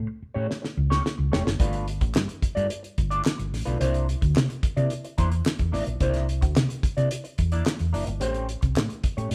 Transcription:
0.07 muted clean electric guitar stroke
0.22 muted fingered electric bass stroke
0.34 A2 A3 C#4 G4 C#5
0.49 muted clean electric guitar stroke, snare
0.62 muted clean electric guitar stroke, snare
0.77 C#2
0.90 A3 C#4 G4 C#5, snare
1.04 muted clean electric guitar stroke, snare
1.18 C#2, muted clean electric guitar stroke
1.32 A3 C#4 G4 C#5, snare
1.46 F#1, muted clean electric guitar stroke, snare
1.59 G1 A3 D4 F4 B4, kick, closed hi-hat
1.73 closed hi-hat
1.88 closed hi-hat
2.01 A1, muted clean electric guitar stroke, kick, closed hi-hat
2.14 G2, muted clean electric guitar stroke, snare, clap
2.28 muted clean electric guitar stroke, closed hi-hat
2.42 muted fingered electric bass stroke, kick, closed hi-hat
2.55 G2 A3 D4 F4 D5, closed hi-hat
2.69 muted clean electric guitar stroke, closed hi-hat
2.83 muted clean electric guitar stroke, closed hi-hat
2.98 G1, kick, closed hi-hat
3.10 A3 D4 F4 D5, closed hi-hat
3.24 muted clean electric guitar stroke, snare, clap
3.38 G1, muted clean electric guitar stroke, closed hi-hat
3.53 A1, snare, open hi-hat
3.65 B1 A3 D4 F4 B4, closed hi-hat
3.79 C2 A#3 D4 E4 C5, closed hi-hat
3.94 closed hi-hat
4.09 closed hi-hat
4.21 D2, muted clean electric guitar stroke, kick, closed hi-hat
4.35 C3, muted clean electric guitar stroke, snare, clap
4.49 muted clean electric guitar stroke, closed hi-hat
4.63 muted fingered electric bass stroke, kick, closed hi-hat
4.76 C3 A#3 D4 E4 D5, closed hi-hat
4.90 closed hi-hat
5.04 muted clean electric guitar stroke, closed hi-hat
5.18 E2 A#3 D4 E4 C5, kick, closed hi-hat
5.32 muted clean electric guitar stroke, closed hi-hat
5.45 muted clean electric guitar stroke, snare, clap
5.59 E2, muted clean electric guitar stroke, kick, closed hi-hat
5.72 A1 A#3 D4 E4 D5, snare, open hi-hat
5.86 A#1, muted clean electric guitar stroke, closed hi-hat
6.00 C2 A#3 D4 E4 C5, kick, closed hi-hat
6.14 snare, closed hi-hat
6.29 closed hi-hat
6.41 D2, muted clean electric guitar stroke, kick, closed hi-hat
6.55 C3, muted clean electric guitar stroke, snare, clap
6.69 muted clean electric guitar stroke, closed hi-hat
6.83 muted fingered electric bass stroke, kick, closed hi-hat
6.97 C3 A#3 D4 E4 D5, closed hi-hat
7.11 muted clean electric guitar stroke, closed hi-hat
7.24 muted clean electric guitar stroke, closed hi-hat
7.38 E2, kick, closed hi-hat
7.52 A#3 D4 E4 D5, closed hi-hat
7.66 muted clean electric guitar stroke, snare, clap
7.79 E2, muted clean electric guitar stroke, closed hi-hat
7.93 F#1 A#3 D4 E4 D5, open hi-hat
8.07 G1, muted clean electric guitar stroke, closed hi-hat
8.20 A1 A3 C#4 G4 C5, closed hi-hat
8.34 closed hi-hat
8.49 closed hi-hat
8.61 C2, muted clean electric guitar stroke, kick, closed hi-hat
8.75 A2, muted clean electric guitar stroke, snare, clap
8.89 muted clean electric guitar stroke, closed hi-hat
9.04 muted fingered electric bass stroke, kick, closed hi-hat
9.17 A2 A3 C#4 G4 C#5, closed hi-hat
9.31 closed hi-hat

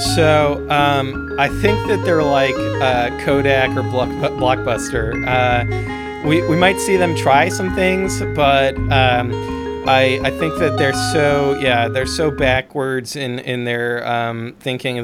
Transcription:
Already playing: F6 G#6
0.05 G#1 C#4 F#5
0.22 G#4
0.41 D#2 C#4
0.58 G#4
0.78 G#1 D#4
0.95 G#4
1.13 D#2 C#4 F6
1.28 G#4 G#6
1.48 G#1 C#4
1.67 G#4 A#4
1.85 G#1 C#4
2.03 G#4 C5
2.20 D#2 C#4
2.39 G#4
2.56 G#1 D#4 C#5
2.74 G#4 A#4 G#6
2.92 D#2 C#4 G#4
3.11 G#4
3.29 G#1 C#4
3.48 G#4
3.66 G#1 C#4
3.84 G#4
4.02 D#2 C#4
4.20 G#4
4.38 G#1 D#4
4.56 G#4 F6
4.72 D#2 C#4 G#6
4.86 A#6
4.94 C2 G#4
5.13 A#1 C#4 C7
5.32 G#1 G#4
5.50 G#1 C4
5.68 F#4 G#4
5.87 D#2 C4 G#4 A#6
6.06 G#4
6.24 G#1 C4 C5
6.42 G#4
6.60 D#2 C4 A#4
6.78 G#4
6.96 G#1 C4
7.15 G#4
7.32 G#1 C4 G#4
7.49 G#4 F#6
7.66 D#2 C4 A#6
7.80 C7
7.87 G#4
8.04 G#1 C4
8.23 G#4
8.41 D#2 C4
8.59 G#4
8.77 G#1 C4
8.95 G#4
9.13 G#1 C4
9.30 G#4 A#4
9.48 D#2 C4
9.66 G#4
9.85 G#1 C4 C5
10.03 G#4
10.21 D#2 C4 C#5
10.39 G#4 D#6
10.57 G#1 C4 D#5
10.74 G#4 F#5
10.93 G#1 C4 F#6
11.12 G#4
11.29 D#2 C4
11.48 G#4
11.66 G#1 C4
11.84 G#4
12.01 D#2 C4 G#6
12.19 G#4
12.38 G#1 C4

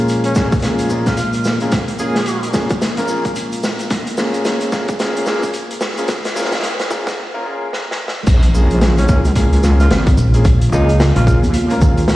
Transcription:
Already playing: A#2 F3 G#3 A#3 C#4 F4 G#4
0.08 closed hi-hat, shaker
0.24 C#4, closed hi-hat, shaker
0.35 A#3 C#4 F4 G#4, kick, snare, shaker
0.52 kick, closed hi-hat, shaker
0.54 closed hi-hat
0.59 closed hi-hat
0.62 A#3 C#4 F4 G#4, snare, closed hi-hat, shaker
0.79 closed hi-hat, shaker
0.90 A#3 C#4 F4 G#4, shaker
1.06 F4, kick, snare, closed hi-hat, shaker
1.17 F4, closed hi-hat, shaker
1.33 closed hi-hat, shaker
1.44 snare, shaker
1.60 A#3 C#4 F4 G#4, closed hi-hat, shaker
1.72 kick, snare, closed hi-hat, shaker
1.88 closed hi-hat, shaker
1.99 A#3 C#4 F4 G#4, shaker
2.15 snare, closed hi-hat, shaker
2.26 closed hi-hat, shaker
2.43 closed hi-hat, shaker
2.53 A#3 C#4 F4 G#4, kick, snare, shaker
2.69 kick, closed hi-hat, shaker
2.81 snare, closed hi-hat, shaker
2.97 A#3 C#4 F4 A#4, closed hi-hat, shaker
3.08 A#3 C#4 F4 G#4, shaker
3.25 kick, closed hi-hat, shaker
3.35 closed hi-hat, shaker
3.52 closed hi-hat, shaker
3.63 snare, shaker
3.79 closed hi-hat, shaker
3.90 kick, snare, closed hi-hat, shaker
4.07 closed hi-hat, shaker
4.17 A#3 C#4 F4 G#4, snare, shaker
4.34 closed hi-hat, shaker
4.45 snare, closed hi-hat, shaker
4.61 closed hi-hat, shaker
4.72 A#3 C#4 F4 G#4, kick, snare, shaker
4.88 kick, closed hi-hat, shaker
4.99 A#3 C#4 F4 G#4, snare, closed hi-hat, shaker
5.16 closed hi-hat, shaker
5.26 A#3 C#4 F4 G#4, snare, shaker
5.43 kick, closed hi-hat, shaker
5.54 closed hi-hat, shaker
5.71 closed hi-hat, shaker
5.81 snare, shaker
5.97 A#3 C#4 F4 G#4, closed hi-hat, shaker
6.08 kick, snare, closed hi-hat, shaker
6.25 snare, closed hi-hat, shaker
6.36 A#3 C#4 F4 G#4, snare, shaker
6.41 snare
6.45 snare
6.51 snare, closed hi-hat, shaker
6.54 snare
6.59 snare
6.63 snare, closed hi-hat, shaker
6.79 snare, closed hi-hat, shaker
6.90 A#3 C#4 F4 G#4, kick, snare, shaker
7.07 kick, snare, closed hi-hat, shaker
7.34 A#3 C#4 F4 A#4
7.45 A#3 C#4 F4 G#4
7.73 snare
7.91 snare
8.08 snare
8.26 A#1 C#3 G#3 A#3 F4, kick, closed hi-hat, crash, shaker
8.43 closed hi-hat, shaker
8.54 A#3 C#4 F4 G#4, shaker
8.70 A#1, closed hi-hat, shaker
8.81 snare, closed hi-hat, shaker
8.98 C#4, closed hi-hat, shaker
9.08 C#2 A#3 C#4 F4 G#4, kick, cross-stick, shaker
9.25 closed hi-hat, shaker
9.35 A#3 C#4 F4 G#4, kick, closed hi-hat, shaker
9.53 closed hi-hat, shaker
9.63 A#3 C#4 F4 G#4, cross-stick, snare, shaker
9.79 F4, closed hi-hat, shaker
9.90 G#1 F4, snare, closed hi-hat, shaker
10.07 kick, closed hi-hat, shaker
10.17 A#1, shaker
10.34 A#3 C#4 F4 G#4, closed hi-hat, shaker
10.45 kick, closed hi-hat, shaker
10.61 closed hi-hat, shaker
10.72 C#2 A#3 C#4 D#4 F4 G#4, shaker
10.89 closed hi-hat, shaker
11.00 snare, closed hi-hat, shaker
11.16 A#1 F4, closed hi-hat, shaker
11.27 A#3 C#4 F4 G#4, kick, shaker
11.43 D#2, closed hi-hat, shaker
11.54 closed hi-hat, shaker
11.70 A#3 C#4 F4 A#4, closed hi-hat, shaker
11.81 D#2 A#3 C#4 F4 G#4, kick, shaker
11.97 closed hi-hat, shaker
12.08 snare, closed hi-hat, shaker

